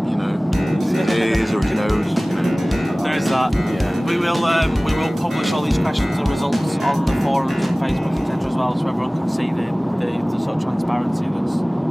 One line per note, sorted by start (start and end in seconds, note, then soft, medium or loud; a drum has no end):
0.52 0.73 D#2 medium
0.52 0.78 F#3 medium
0.52 0.78 C#4 medium
0.52 0.79 F4 medium
0.52 kick loud
0.52 closed hi-hat medium
0.67 closed hi-hat soft
0.80 muted clean electric guitar stroke soft
0.80 closed hi-hat medium
0.93 1.14 D#2 medium
0.93 1.06 F#3 medium
0.93 1.06 C#4 medium
0.93 1.05 F#4 medium
0.93 closed hi-hat medium
1.07 1.22 F#3 medium
1.07 1.21 C#4 medium
1.07 1.20 F4 medium
1.07 snare medium
1.07 clap medium
1.21 muted clean electric guitar stroke medium
1.21 closed hi-hat soft
1.35 1.55 C#2 medium
1.35 muted clean electric guitar stroke soft
1.35 kick loud
1.35 closed hi-hat medium
1.48 1.61 F#3 medium
1.48 1.61 C#4 medium
1.48 1.60 F#4 medium
1.48 closed hi-hat soft
1.62 1.82 D#2 medium
1.62 kick loud
1.62 closed hi-hat medium
1.75 1.88 F#3 medium
1.75 1.89 C#4 medium
1.75 1.89 F4 medium
1.75 closed hi-hat soft
1.89 2.10 D#2 medium
1.89 muted clean electric guitar stroke soft
1.89 kick medium
1.89 closed hi-hat medium
2.03 muted clean electric guitar stroke soft
2.03 closed hi-hat soft
2.16 muted clean electric guitar stroke soft
2.16 snare loud
2.16 clap medium
2.30 2.40 C#2 medium
2.30 muted clean electric guitar stroke soft
2.30 closed hi-hat soft
2.43 2.54 C#2 medium
2.43 2.58 F#3 medium
2.43 2.57 C#4 medium
2.43 2.56 F4 medium
2.43 closed hi-hat medium
2.57 2.68 D2 medium
2.57 2.70 F#3 soft
2.57 2.70 C#4 medium
2.57 2.69 F4 medium
2.57 closed hi-hat medium
2.71 2.91 D#2 loud
2.71 2.96 F#3 medium
2.71 2.97 C#4 medium
2.71 2.97 F4 medium
2.71 kick loud
2.71 closed hi-hat medium
2.85 closed hi-hat soft
2.98 muted clean electric guitar stroke soft
2.98 closed hi-hat medium
3.11 3.32 D#2 medium
3.11 3.24 F#3 soft
3.11 3.24 C#4 medium
3.11 3.24 F#4 medium
3.11 closed hi-hat medium
3.25 3.40 F#3 medium
3.25 3.39 C#4 medium
3.25 3.38 F4 medium
3.25 snare medium
3.25 clap medium
3.39 muted clean electric guitar stroke soft
3.39 closed hi-hat soft
3.52 3.73 G#2 medium
3.52 muted clean electric guitar stroke soft
3.52 kick medium
3.52 closed hi-hat medium
3.66 3.78 F#3 medium
3.66 3.79 C#4 medium
3.66 3.78 F#4 medium
3.66 closed hi-hat soft
3.80 4.00 F#2 medium
3.80 muted clean electric guitar stroke soft
3.80 kick loud
3.80 closed hi-hat medium
3.93 4.06 F#3 medium
3.93 4.06 C#4 medium
3.93 4.07 F4 medium
3.93 closed hi-hat soft
4.07 4.27 F#2 medium
4.07 muted clean electric guitar stroke soft
4.07 closed hi-hat medium
4.21 muted clean electric guitar stroke soft
4.21 closed hi-hat soft
4.34 muted clean electric guitar stroke soft
4.34 snare loud
4.34 clap medium
4.47 4.58 A#2 medium
4.47 4.60 F#3 medium
4.47 4.61 C#4 medium
4.47 4.61 F4 medium
4.47 closed hi-hat soft
4.61 4.72 F#2 medium
4.61 muted clean electric guitar stroke soft
4.61 kick medium
4.61 closed hi-hat medium
4.75 4.86 G2 medium
4.75 muted clean electric guitar stroke soft
4.75 kick medium
4.75 closed hi-hat medium
4.88 5.09 G#2 loud
4.88 5.14 C#4 medium
4.88 5.14 F#4 medium
4.88 5.15 A#4 medium
4.88 kick loud
4.88 closed hi-hat medium
5.03 closed hi-hat soft
5.16 muted clean electric guitar stroke soft
5.16 closed hi-hat medium
5.30 5.50 G#2 medium
5.30 5.42 C#4 soft
5.30 5.42 F#4 medium
5.30 5.42 C5 medium
5.30 closed hi-hat medium
5.43 5.59 C#4 medium
5.43 5.57 F#4 medium
5.43 5.56 A#4 loud
5.43 snare medium
5.43 clap medium
5.57 muted clean electric guitar stroke soft
5.57 closed hi-hat soft
5.70 5.91 F#2 medium
5.70 muted clean electric guitar stroke soft
5.70 kick medium
5.70 closed hi-hat medium
5.84 5.97 C#4 soft
5.84 5.97 F#4 medium
5.84 5.96 C5 medium
5.84 closed hi-hat soft
5.98 6.19 G#2 loud
5.98 muted clean electric guitar stroke soft
5.98 kick loud
5.98 closed hi-hat medium
6.12 muted clean electric guitar stroke soft
6.12 closed hi-hat soft
6.25 6.46 G#2 medium
6.25 6.41 C#4 medium
6.25 6.39 F#4 medium
6.25 6.38 A#4 medium
6.25 kick medium
6.25 closed hi-hat medium
6.39 muted clean electric guitar stroke soft
6.39 closed hi-hat soft
6.52 muted clean electric guitar stroke soft
6.52 snare loud
6.52 clap medium
6.66 6.77 F#2 medium
6.66 muted clean electric guitar stroke soft
6.66 closed hi-hat soft
6.80 6.90 C#2 medium
6.80 6.95 D#4 medium
6.80 6.93 F4 medium
6.80 6.92 C5 medium
6.80 closed hi-hat medium
6.93 muted clean electric guitar stroke soft
6.93 closed hi-hat medium
7.07 7.28 C#2 medium
7.07 7.32 D#4 medium
7.07 7.33 F4 medium
7.07 7.33 C5 medium
7.07 kick medium
7.07 closed hi-hat medium
7.21 closed hi-hat medium
7.34 muted clean electric guitar stroke soft
7.34 closed hi-hat medium
7.48 7.69 C#2 medium
7.48 7.60 D#4 soft
7.48 7.61 F4 soft
7.48 7.60 C#5 medium
7.48 closed hi-hat medium
7.62 7.77 D#4 medium
7.62 7.75 F4 medium
7.62 7.74 C5 medium
7.62 snare medium
7.62 clap medium
7.75 muted clean electric guitar stroke soft
7.75 closed hi-hat soft
7.89 8.09 C2 medium
7.89 muted clean electric guitar stroke soft
7.89 kick medium
7.89 closed hi-hat medium
8.03 8.15 D#4 soft
8.03 8.15 F4 medium
8.03 8.15 C#5 medium
8.03 closed hi-hat soft
8.16 8.46 C2 medium
8.16 muted clean electric guitar stroke soft
8.16 kick loud
8.16 closed hi-hat medium
8.30 8.43 D#4 medium
8.30 8.43 F4 medium
8.30 8.44 C5 medium
8.30 closed hi-hat soft
8.44 8.64 D#2 medium
8.44 muted clean electric guitar stroke soft
8.44 kick medium
8.44 closed hi-hat medium
8.57 muted clean electric guitar stroke soft
8.57 closed hi-hat soft
8.71 8.81 F2 medium
8.71 muted clean electric guitar stroke soft
8.71 snare loud
8.71 clap medium
8.85 8.95 D#2 medium
8.85 muted clean electric guitar stroke soft
8.85 closed hi-hat soft
8.98 9.14 D#4 medium
8.98 9.12 F4 medium
8.98 9.11 C5 medium
8.98 kick medium
8.98 closed hi-hat medium
9.12 9.22 F2 medium
9.12 muted clean electric guitar stroke soft
9.12 kick medium
9.12 closed hi-hat medium